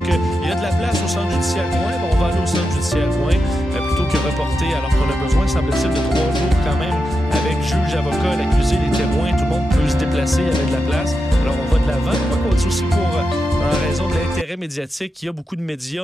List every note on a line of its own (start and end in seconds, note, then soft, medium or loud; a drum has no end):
0.00 0.68 F2 medium
0.00 1.74 F2 medium
0.00 1.73 C3 medium
0.00 1.70 F3 medium
0.00 2.88 F3 medium
0.00 1.71 A3 medium
0.00 1.73 C4 medium
0.00 1.71 F4 medium
0.00 3.28 F4 medium
0.00 3.28 A4 medium
0.00 6.47 C5 medium
0.00 3.28 A5 medium
0.11 0.44 A4 medium
0.11 0.45 A5 loud
0.11 floor tom loud
0.11 shaker medium
0.31 shaker soft
0.44 0.52 G5 medium
0.51 1.69 F4 medium
0.51 1.72 F5 medium
0.51 shaker soft
0.70 0.90 F2 loud
0.70 floor tom medium
0.70 shaker soft
0.91 2.08 F2 loud
0.91 snare loud
0.91 shaker medium
1.10 shaker soft
1.32 2.10 C4 medium
1.32 2.10 F4 soft
1.32 2.10 A4 medium
1.32 floor tom medium
1.32 shaker soft
1.51 shaker soft
1.71 2.11 F3 medium
1.71 2.12 A3 medium
1.71 2.12 C4 medium
1.71 2.10 F4 medium
1.71 2.49 F4 medium
1.71 2.48 F5 medium
1.71 floor tom medium
1.71 shaker medium
1.92 shaker soft
2.11 2.88 F2 medium
2.11 3.32 F3 soft
2.11 3.33 A3 medium
2.11 2.90 C4 soft
2.11 3.34 C4 medium
2.11 3.32 F4 soft
2.11 2.90 F4 soft
2.11 2.90 A4 medium
2.11 kick medium
2.11 shaker soft
2.31 floor tom medium
2.31 shaker soft
2.51 snare loud
2.51 shaker medium
2.72 floor tom medium
2.72 shaker soft
2.92 3.32 A#1 medium
2.92 3.31 F3 medium
2.92 4.49 D4 medium
2.92 4.48 D5 medium
2.92 floor tom medium
3.11 shaker soft
3.31 3.88 C2 medium
3.31 4.92 C3 medium
3.31 6.48 C3 medium
3.31 4.90 G3 medium
3.31 4.91 C4 medium
3.31 12.48 D4 medium
3.31 6.49 G4 medium
3.31 6.49 G5 medium
3.31 kick loud
3.31 floor tom loud
3.31 shaker medium
3.35 4.93 D4 medium
3.35 4.93 G4 medium
3.52 shaker soft
3.71 4.10 D6 loud
3.71 shaker soft
3.90 4.10 C2 loud
3.90 floor tom medium
3.90 shaker soft
4.11 5.28 C2 loud
4.11 4.92 A#5 medium
4.11 snare loud
4.11 shaker medium
4.30 shaker soft
4.52 floor tom medium
4.52 shaker soft
4.70 shaker soft
4.91 5.31 G3 medium
4.91 5.70 C4 soft
4.91 5.32 C4 medium
4.91 5.70 D4 soft
4.91 5.32 D4 medium
4.91 5.70 G4 medium
4.91 5.30 G4 medium
4.91 5.52 C6 medium
4.91 kick medium
4.91 floor tom medium
4.91 shaker medium
5.11 shaker soft
5.31 6.08 C2 medium
5.31 6.53 C4 soft
5.31 6.54 D4 medium
5.31 6.51 G4 medium
5.31 kick medium
5.31 shaker soft
5.51 floor tom medium
5.51 shaker soft
5.72 6.50 C4 soft
5.72 6.50 D4 soft
5.72 6.10 E4 medium
5.72 6.50 G4 medium
5.72 6.13 E5 medium
5.72 snare medium
5.72 shaker medium
5.91 snare medium
5.91 shaker soft
6.11 6.52 C2 medium
6.11 6.89 F4 medium
6.11 6.94 F5 medium
6.11 snare medium
6.11 shaker soft
6.31 snare medium
6.31 shaker soft
6.51 7.08 D2 medium
6.51 9.70 D3 medium
6.51 9.68 D3 medium
6.51 8.10 F3 medium
6.51 8.11 A3 medium
6.51 8.13 D4 medium
6.51 9.69 A4 medium
6.51 12.48 F5 medium
6.51 9.69 A5 medium
6.51 kick loud
6.51 floor tom loud
6.51 crash medium
6.51 shaker medium
6.55 8.14 F4 medium
6.71 shaker soft
6.91 7.29 A4 medium
6.91 7.31 A5 loud
6.91 shaker soft
7.11 7.30 D2 medium
7.11 floor tom medium
7.11 shaker soft
7.32 8.48 D2 loud
7.32 7.70 A4 medium
7.32 7.73 A5 loud
7.32 snare loud
7.32 shaker medium
7.51 shaker soft
7.72 8.10 F4 medium
7.72 8.13 F5 medium
7.72 floor tom medium
7.72 shaker soft
7.91 shaker soft
8.11 8.51 F3 medium
8.11 8.89 A3 soft
8.11 8.52 A3 medium
8.11 8.89 D4 soft
8.11 8.52 D4 medium
8.11 8.90 F4 medium
8.11 8.50 F4 medium
8.11 8.49 G4 medium
8.11 8.53 G5 medium
8.11 floor tom medium
8.11 shaker medium
8.32 shaker soft
8.51 9.28 C2 medium
8.51 9.73 A3 soft
8.51 9.74 D4 soft
8.51 9.75 F4 soft
8.51 9.29 F4 medium
8.51 9.32 F5 medium
8.51 kick medium
8.51 shaker soft
8.72 floor tom medium
8.72 shaker soft
8.91 9.69 A3 soft
8.91 9.69 D4 soft
8.91 9.70 F4 medium
8.91 snare loud
8.91 shaker medium
9.12 floor tom medium
9.12 shaker soft
9.32 9.69 C2 medium
9.32 9.70 F4 medium
9.32 9.70 F5 medium
9.32 floor tom medium
9.52 shaker soft
9.70 10.28 D2 loud
9.70 11.31 D3 medium
9.70 12.47 D3 medium
9.70 11.31 F3 medium
9.70 11.32 A#3 medium
9.70 10.29 C4 medium
9.70 11.34 C4 medium
9.70 14.41 C5 medium
9.70 10.32 C5 medium
9.70 12.48 A#5 medium
9.70 kick loud
9.70 floor tom loud
9.70 shaker medium
9.75 11.34 F4 medium
9.92 shaker soft
10.12 shaker soft
10.31 10.50 D2 loud
10.31 10.89 C4 medium
10.31 10.88 C5 medium
10.31 floor tom medium
10.31 shaker soft
10.51 11.68 D2 loud
10.51 snare loud
10.51 shaker medium
10.70 shaker soft
10.91 11.30 D4 medium
10.91 11.33 D5 medium
10.91 floor tom medium
10.91 shaker soft
11.11 shaker soft
11.31 11.72 F3 medium
11.31 12.09 A#3 soft
11.31 11.72 A#3 medium
11.31 12.10 C4 soft
11.31 12.49 C4 medium
11.31 11.72 C4 medium
11.31 12.10 D4 medium
11.31 11.70 F4 medium
11.31 12.48 C5 medium
11.31 kick medium
11.31 floor tom medium
11.31 shaker medium
11.52 shaker soft
11.71 12.48 C2 medium
11.71 12.53 A#3 soft
11.71 12.52 C4 soft
11.71 12.51 F4 soft
11.71 kick medium
11.71 shaker soft
11.92 shaker soft
12.11 12.51 A#3 medium
12.11 12.51 C4 soft
12.11 12.51 D4 medium
12.11 snare loud
12.11 shaker medium
12.31 floor tom medium
12.31 shaker soft
12.51 13.48 F2 medium
12.51 14.41 C3 medium
12.51 14.41 F3 medium
12.51 14.41 A3 medium
12.51 14.41 C4 medium
12.51 14.41 F4 medium
12.51 14.41 A5 medium
12.51 14.10 C6 medium
12.51 kick loud
12.51 floor tom medium
12.51 crash medium
12.56 14.41 F2 medium
12.71 shaker soft
12.91 13.30 F4 medium
12.91 13.29 F5 loud
12.91 floor tom loud
12.91 shaker medium
13.12 shaker soft
13.32 13.70 D4 medium
13.32 13.73 D5 loud
13.32 shaker soft
13.51 13.70 F1 medium
13.51 floor tom medium
13.51 shaker soft
13.72 14.41 F1 medium
13.72 14.41 C4 medium
13.72 14.41 C5 medium
13.72 snare loud
13.72 shaker medium
13.91 shaker soft
14.11 14.41 C4 medium
14.11 14.41 F4 soft
14.11 14.41 A4 medium
14.11 14.41 D6 medium
14.11 floor tom medium
14.11 shaker soft
14.31 shaker soft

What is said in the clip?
qu'il y a de la place au centre judiciaire Gouin, mais on va aller au centre judiciaire Gouin euh, plutôt que reporter alors qu'on a besoin, semble-t-il, de trois jours quand même avec juge, avocat, l'accusé, les témoins. Tout le monde peut se déplacer. Il y avait de la place. Alors, on va de l'avant. Quoi qu'on dit aussi pour, euh, en raison de l'intérêt médiatique, il y a beaucoup de médias.